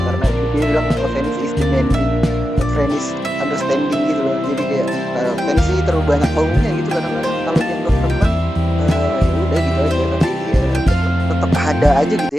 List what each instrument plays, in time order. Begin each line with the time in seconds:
Already playing: fingered electric bass F2, overdriven electric guitar F3 G3 C4 F4, mandolin D5
0.09 twelve-string acoustic guitar C4 F4 G4
0.22 fingered electric bass A#1, overdriven electric guitar A#2 D3 A#3 D4 F4, twelve-string acoustic guitar A#2 D3 F3 A#3, kick, closed hi-hat
0.26 twelve-string acoustic guitar D4 A#4
0.57 twelve-string acoustic guitar F3 A#3 D4, closed hi-hat
0.62 twelve-string acoustic guitar A#4, mandolin E5
0.90 twelve-string acoustic guitar A#2 D3 F3 A#3 D4 A#4, snare, closed hi-hat
0.97 mandolin C5
1.07 twelve-string acoustic guitar F3 A#3 D4 A#4
1.24 twelve-string acoustic guitar F3 A#3 D4 A#4, closed hi-hat
1.40 twelve-string acoustic guitar F3 A#3 D4 A#4
1.57 fingered electric bass D2, closed hi-hat
1.61 mandolin D5
1.73 twelve-string acoustic guitar F3 A#3 D4 A#4
1.90 fingered electric bass A#1, twelve-string acoustic guitar F3 A#3 D4 A#4, mandolin E5, kick, closed hi-hat
2.23 twelve-string acoustic guitar A#2 D3 F3 A#3 D4 A#4, snare, closed hi-hat
2.56 fingered electric bass A#1, twelve-string acoustic guitar F3 A#3 D4 A#4, kick, closed hi-hat
2.61 mandolin D5
2.74 twelve-string acoustic guitar F3 A#3 D4 A#4
2.89 twelve-string acoustic guitar C3 G3 C4 E4 C5, overdriven electric guitar C3 E3 G3
2.93 overdriven electric guitar C4 E4
3.22 twelve-string acoustic guitar G3 C4 E4 C5, mandolin E5
3.57 twelve-string acoustic guitar C3 G3 C4 E4 C5, mandolin C5
3.91 twelve-string acoustic guitar G3 C4 E4 C5, mandolin E5
4.09 twelve-string acoustic guitar C4 E4 C5
4.44 twelve-string acoustic guitar C4 E4 C5
4.58 twelve-string acoustic guitar G3 C4, mandolin C5
4.62 twelve-string acoustic guitar E4 C5
4.88 twelve-string acoustic guitar C3, mandolin A5
4.92 twelve-string acoustic guitar G3 C4 E4 C5
5.24 twelve-string acoustic guitar G3 C4 E4 C5
5.38 twelve-string acoustic guitar E4 C5, mandolin G5
5.43 twelve-string acoustic guitar C4
5.56 fingered electric bass D#2, overdriven electric guitar D#3 G3 A#3 D#4 G4, twelve-string acoustic guitar D#3 F3 A#3 F4 G4, string section D#4 F4 G4, mandolin F5, kick, crash
5.72 twelve-string acoustic guitar A#3 F4 G4
5.91 open hi-hat
6.22 twelve-string acoustic guitar D#3 F3 A#3 F4 G4, mandolin G5, snare, open hi-hat
6.54 fingered electric bass D#3, twelve-string acoustic guitar F3 A#3 F4 G4, kick, open hi-hat
6.72 twelve-string acoustic guitar A#3 F4 G4
6.89 overdriven electric guitar D#3 G3 A#3 D#4 G4, mandolin G5, open hi-hat
7.07 twelve-string acoustic guitar A#3 F4 G4
7.23 twelve-string acoustic guitar F3 A#3 F4 G4, mandolin C5, open hi-hat
7.55 twelve-string acoustic guitar D#3 F3 A#3 F4 G4, snare, open hi-hat
7.61 mandolin A5
7.88 fingered electric bass C2, twelve-string acoustic guitar F3 A#3 F4 G4, kick, open hi-hat
8.04 twelve-string acoustic guitar A#3 F4 G4
8.10 mandolin G5
8.21 fingered electric bass E2, twelve-string acoustic guitar E3 G3 C4 E4 G4, overdriven electric guitar E3 G3, string section C4 E4 G4, mandolin E5, kick, open hi-hat
8.25 overdriven electric guitar C4 G4
8.37 twelve-string acoustic guitar C4 E4 G4
8.55 fingered electric bass E2, open hi-hat
8.88 twelve-string acoustic guitar E3 G3 C4 E4 G4, mandolin E5, snare, open hi-hat
9.21 fingered electric bass E2, twelve-string acoustic guitar G3 C4 E4 G4, kick, open hi-hat
9.36 twelve-string acoustic guitar C4 E4 G4
9.54 overdriven electric guitar E3 G3 C4 G4, mandolin E5, open hi-hat
9.71 twelve-string acoustic guitar C4 E4 G4
9.86 twelve-string acoustic guitar G3 C4 E4 G4, open hi-hat
9.91 mandolin C5
10.20 twelve-string acoustic guitar E3 G3 C4 E4 G4, mandolin A5, snare, open hi-hat
10.53 fingered electric bass C2, twelve-string acoustic guitar G3 C4 E4 G4, kick, open hi-hat
10.69 twelve-string acoustic guitar C4 E4 G4
10.75 mandolin G5
10.85 overdriven electric guitar F2 C3 F3 A3 C4 F4, fingered electric bass F2, twelve-string acoustic guitar F3 C4 F4 A4, string section C4 F4 A4, mandolin F5, kick, open hi-hat
11.03 twelve-string acoustic guitar C4 F4 A4
11.20 open hi-hat
11.52 twelve-string acoustic guitar F3 C4 F4 A4, mandolin G5, snare, open hi-hat
11.84 twelve-string acoustic guitar F3 C4 F4 A4, fingered electric bass F3, kick, open hi-hat
12.04 twelve-string acoustic guitar C4 F4 A4
12.17 overdriven electric guitar F2 C3 F3 A3 C4 F4, mandolin G5, open hi-hat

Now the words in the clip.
Karena dia bilang eh, fans is demanding but friend is understanding gitu loh. Jadi kayak kalau fans sih terlalu banyak baunya gitu kadang-kadang. Kalau dianggap temen eh, ya udah gitu aja. Tapi ya tetap tetap ada aja gitu